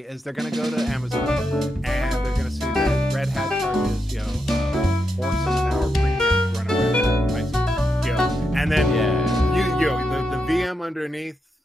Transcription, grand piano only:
1.12 1.25 A3 medium
1.12 1.25 C#4 soft
1.12 1.26 D4 soft
1.12 1.26 F#4 medium
1.51 1.61 A3 medium
1.51 1.61 C#4 medium
1.51 1.61 D4 medium
1.51 1.62 A4 medium
2.75 2.84 G3 medium
2.75 2.85 B3 medium
2.75 2.85 D4 medium
2.75 2.85 E4 medium
3.73 3.83 G#3 medium
3.73 3.83 B3 medium
3.73 3.83 D4 medium
3.73 3.84 F#4 medium
4.72 4.82 A3 medium
4.72 4.82 C#4 medium
4.72 4.82 E4 medium
4.72 4.83 F#4 medium
5.70 5.80 B3 medium
5.70 5.80 D#4 medium
5.70 5.81 E4 medium
5.70 5.81 G4 medium
6.68 7.02 A3 medium
6.68 7.02 C#4 medium
6.68 7.02 D4 medium
6.68 7.03 F#4 medium
7.04 7.40 A3 medium
7.04 7.40 C#4 medium
7.04 7.40 D4 medium
7.04 7.40 F#4 medium
8.17 8.50 A3 medium
8.17 8.50 C#4 soft
8.17 8.50 D4 soft
8.17 8.50 F#4 medium
8.76 10.67 B2 medium
8.76 10.67 F#3 medium
8.76 10.67 A3 medium
8.76 10.67 C#4 medium
8.76 10.67 D4 medium

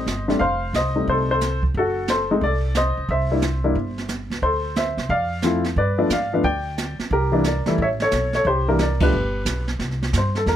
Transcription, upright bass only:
0.06 0.38 G1 medium
0.40 0.71 F1 medium
0.73 1.05 C2 medium
1.07 1.71 C2 medium
1.74 2.38 F#1 medium
2.41 2.93 C2 medium
2.97 3.08 C#2 medium
3.09 3.72 C2 medium
3.75 4.27 G1 medium
4.30 4.41 C#2 medium
4.42 4.94 D2 medium
4.97 5.09 C2 medium
5.09 5.73 F2 medium
5.76 6.08 G2 medium
6.10 6.41 G#2 medium
6.44 6.95 D2 medium
6.99 muted upright bass stroke soft
7.11 7.62 C2 medium
7.67 muted upright bass stroke soft
7.78 8.09 A1 medium
8.12 8.43 B1 medium
8.45 9.09 C2 medium
9.13 9.44 G1 medium
9.45 9.77 B1 medium
9.79 10.12 C2 medium
10.13 10.46 G2 medium
10.46 10.55 E2 medium

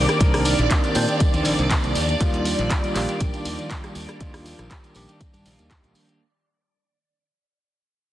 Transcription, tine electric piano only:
0.00 0.17 D#3 loud
0.00 0.18 C4 medium
0.00 0.18 D4 medium
0.00 0.18 A#4 loud
0.20 0.92 D#3 medium
0.20 0.93 C4 medium
0.20 0.93 D4 medium
0.20 0.93 A#4 medium
0.95 1.94 D#3 medium
0.95 1.94 C4 medium
0.95 1.94 D4 medium
0.95 1.95 C5 loud
2.20 2.92 D#3 loud
2.20 2.93 G3 loud
2.20 2.93 D4 loud
2.20 2.93 F4 loud
2.95 4.17 D#3 loud
2.95 4.18 G3 medium
2.95 4.18 D4 medium
2.95 4.18 F4 loud
4.20 4.92 D#3 medium
4.20 4.93 G3 medium
4.20 4.93 D4 medium
4.20 4.93 F4 loud
4.95 6.17 D#3 medium
4.95 6.18 G3 medium
4.95 6.18 D4 medium
4.95 6.18 G4 loud

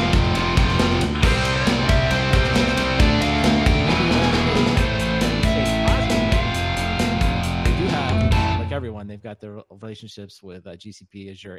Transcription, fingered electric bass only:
0.00 0.11 F1 loud
0.13 0.33 F1 medium
0.36 0.55 F1 medium
0.57 0.77 F1 loud
0.79 0.99 F1 loud
1.00 1.21 D2 medium
1.24 1.63 C2 loud
1.67 1.87 C2 loud
1.89 2.09 C2 loud
2.11 2.31 C2 medium
2.34 2.53 C2 loud
2.56 2.75 C2 loud
2.78 2.97 C2 medium
3.00 3.19 D2 loud
3.22 3.42 D2 loud
3.44 3.64 D2 loud
3.66 3.86 D#2 medium
3.89 4.08 E1 medium
4.11 4.30 E1 medium
4.33 4.52 E1 loud
4.55 4.74 B1 medium
4.77 4.96 A1 medium
4.99 5.18 A1 medium
5.21 5.40 A1 loud
5.43 5.63 A1 medium
5.66 5.85 A1 medium
5.88 6.07 A1 medium
6.09 6.29 G1 medium
6.32 6.52 F1 medium
6.54 6.73 F1 medium
6.76 6.96 F1 medium
6.98 7.18 F1 loud
7.21 7.40 F1 medium
7.44 7.63 F1 medium
7.65 7.85 F1 medium
7.88 8.07 F2 medium
8.10 8.30 F1 medium
8.32 8.53 A1 medium

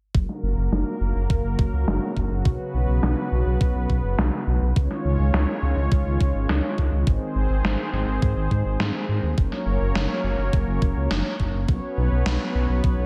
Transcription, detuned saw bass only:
0.15 0.26 F#1 loud
0.43 0.55 F#1 medium
0.58 0.70 F#1 medium
0.72 0.84 F#1 medium
1.01 1.13 F#1 medium
1.16 1.27 F#1 medium
1.30 1.42 F#1 medium
1.44 1.56 F#1 medium
1.59 1.71 F#1 medium
1.73 1.85 C#2 medium
1.88 2.00 F#1 medium
2.17 2.28 F#1 medium
2.31 2.43 F#1 medium
2.45 2.57 B1 medium
2.74 2.86 B1 medium
2.88 3.00 B1 medium
3.03 3.15 B1 loud
3.32 3.44 B1 medium
3.46 3.58 B1 medium
3.61 3.73 B1 medium
3.75 3.87 B1 medium
3.90 4.01 B1 medium
4.04 4.16 F#1 medium
4.18 4.30 B1 medium
4.47 4.59 B1 medium
4.62 4.74 B1 medium
4.76 4.88 C#2 medium
5.05 5.17 C#2 medium
5.19 5.31 C#2 medium
5.34 5.46 C#2 loud
5.62 5.74 C#2 medium
5.77 5.89 C#2 medium
5.92 6.03 C#2 medium
6.06 6.18 C#2 medium
6.21 6.32 C#2 medium
6.35 6.47 G#1 medium
6.49 6.61 C#2 medium
6.78 6.90 C#2 medium
6.92 7.04 C#2 medium
7.07 7.19 G#1 loud
7.35 7.47 G#1 medium
7.50 7.62 G#1 medium
7.64 7.76 G#1 medium
7.93 8.05 G#1 medium
8.07 8.19 G#1 medium
8.22 8.34 G#2 medium
8.36 8.48 G#1 medium
8.51 8.63 G#2 medium
8.65 8.77 G#1 medium
8.80 8.92 G#2 loud
9.09 9.21 G#2 medium
9.23 9.35 D#2 medium
9.38 9.50 F#1 medium
9.66 9.78 F#1 medium
9.81 9.93 F#1 medium
9.95 10.07 F#1 medium
10.24 10.36 F#1 medium
10.39 10.50 F#1 medium
10.53 10.65 F#1 medium
10.67 10.79 F#1 medium
10.82 10.94 F#1 medium
10.96 11.08 C#2 medium
11.11 11.23 F#1 loud
11.40 11.51 F#1 medium
11.54 11.66 F#1 medium
11.69 11.80 B1 loud
11.98 12.09 B1 medium
12.12 12.23 B1 medium
12.26 12.38 B1 medium
12.55 12.67 B1 medium
12.69 12.81 B1 medium
12.84 12.96 B1 medium
12.98 13.06 B1 medium

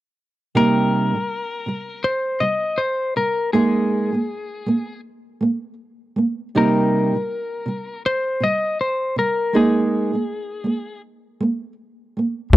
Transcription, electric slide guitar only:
0.57 2.10 A#4 medium
2.04 2.43 C5 medium
2.40 2.80 D#5 medium
2.78 3.14 C5 medium
3.17 3.53 A#4 medium
3.53 5.00 G#4 medium
6.58 8.02 A#4 medium
8.06 8.44 C5 medium
8.44 8.78 D#5 medium
8.81 9.18 C5 medium
9.19 9.56 A#4 medium
9.56 11.01 G#4 medium

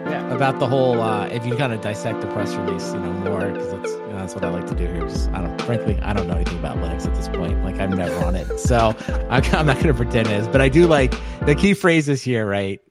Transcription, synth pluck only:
0.35 0.46 G4 medium
0.93 1.04 A4 medium
1.07 1.18 B4 medium
1.51 1.62 A4 medium
2.68 2.79 G4 medium
3.26 3.37 A4 medium
3.41 3.51 B4 medium
3.55 3.66 B4 medium
3.84 3.95 A4 medium
4.42 4.53 B4 medium
5.01 5.12 G4 medium
5.59 5.70 A4 medium
5.74 5.84 C5 medium
6.17 6.28 A4 medium
7.34 7.45 G4 medium
7.92 8.03 A4 medium
8.07 8.17 C5 medium
8.21 8.32 C5 medium
8.50 8.61 A4 medium
9.08 9.19 C5 medium
9.67 9.78 G4 medium
10.25 10.36 A4 medium
10.39 10.50 B4 medium
10.83 10.94 A4 medium

